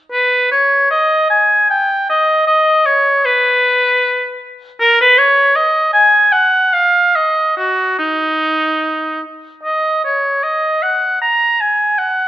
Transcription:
0.12 B4
0.51 C#5
0.91 D#5
1.30 G#5
1.70 G5
2.10 D#5
2.47 D#5
2.86 C#5
3.25 B4
4.80 A#4
5.01 B4
5.18 C#5
5.56 D#5
5.93 G#5
6.32 F#5
6.73 F5
7.16 D#5
7.57 F#4
7.99 D#4
9.64 D#5
10.04 C#5
10.43 D#5
10.83 F#5
11.22 A#5
11.61 G#5
11.98 F#5

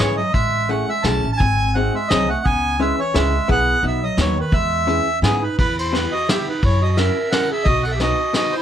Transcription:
Already playing: G#2 E3 C#5
0.00 B3 C#4 E4 G#4
0.17 F#3 D#5
0.32 A1 G#3 E5, kick, closed hi-hat
0.69 A3 C#4 E4 G#4 F#5, closed hi-hat
0.88 G#3 E5
1.03 B1 A3 C#4 E4 G#4 A5, snare, closed hi-hat
1.24 A1
1.32 C#4 A5
1.38 G#1 C4 G#5, kick, closed hi-hat
1.74 C4 D#4 F#4 G#4 F#5, closed hi-hat
1.94 G#3 E5
2.08 C2 F#3 C4 D#4 F#4 G#4 D#5, snare, closed hi-hat
2.29 A3 F#5
2.44 C#2 B3 G#5, kick, closed hi-hat
2.80 G#3 C#4 E4 G#4 B4 E5, closed hi-hat
2.98 E3 C#5
3.14 C#2 G#3 C#4 E4 G#4 B4 E5, snare, closed hi-hat
3.48 B1 B3 E4 G#4 B4 F#5, kick, closed hi-hat
3.83 B1 B3 D#4 F#4 B4, closed hi-hat
3.87 E5
4.03 F#3 D#5
4.17 D#2 F#3 B3 D#4 F#4 B4 C#5, snare, closed hi-hat
4.38 D#3 B4
4.52 E2 G#3 E5, kick, closed hi-hat
4.87 C#4 E4 G#4 B4, closed hi-hat
5.22 G#2 B3 C#4 E4 G#4 B4, snare, closed hi-hat
5.42 D#4 B4
5.58 E2 E4 B4, kick, ride
5.79 E4 C5, ride
5.93 B3 E4 G4 B4, snare, ride
6.12 F#4 D#5
6.29 B3 E4 G4 B4 E5, snare, ride
6.48 D#4 B4
6.62 F#2 E4 C#5, kick, ride
6.82 F#4 D#5
6.97 C#4 E4 F#4 A#4 E5, snare, ride
7.31 C#4 E4 F#4 A#4 F#5, snare, ride
7.51 G#4 E5
7.64 B1 F#4 D#5, kick, ride
7.83 F#5, ride
7.87 A4
7.91 E5
7.96 G4
8.00 B3 D#4 F#4 B4 D#5, snare, ride
8.33 B3 D#4 F#4 B4 D#5, snare, ride
8.52 E4 C5

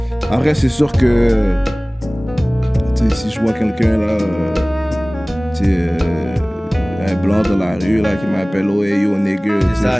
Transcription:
Already playing: A#1
0.11 A#3
0.21 F1 A#3, cross-stick, closed hi-hat
0.47 C4
0.56 A3, kick, shaker
0.61 A#3
0.93 F#1 E3 F#3 G#3 A3 C#4, kick, closed hi-hat
1.29 C#4, closed hi-hat, shaker
1.66 A1, cross-stick, closed hi-hat
2.02 D#3 F#3 A3 B3 C#4, shaker
2.27 B3
2.38 B1 A3, kick, closed hi-hat
2.63 cross-stick
2.74 D#3 F#3 A3 B3 C#4, kick, shaker
3.00 A3
3.10 D#2 B3, cross-stick, closed hi-hat
3.35 C#4
3.47 B3, shaker
3.82 E2 D#4, kick, closed hi-hat
4.08 cross-stick
4.19 E3 F#3 G#3 B3 D#4, closed hi-hat, shaker
4.55 C#2, cross-stick, closed hi-hat
4.90 E3 F#3 G#3 B3 D#4, shaker
5.14 C#4
5.27 D#2 B3, closed hi-hat
5.64 kick, shaker
5.87 B3
5.99 E2 E3 F#3 G#3 A#3 B3 D#4, cross-stick, closed hi-hat
6.25 B3
6.36 A3, kick, shaker
6.71 F2 C#3 F3 G#3 A3 B3 D#4, kick, closed hi-hat
7.08 C#4, closed hi-hat, shaker
7.32 F4
7.44 D#2, cross-stick, closed hi-hat
7.80 C#3 F3 G#3 A3 D#4, closed hi-hat, shaker
8.04 C#4
8.91 C#4
9.49 E4
9.61 A#1, kick, closed hi-hat
9.86 cross-stick

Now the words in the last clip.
Après, c'est sûr que si je vois quelqu'un là, euh, euh, un blanc dans la rue là, qui m'appelle Oh, hey, yo, nigger, tu sais, ça,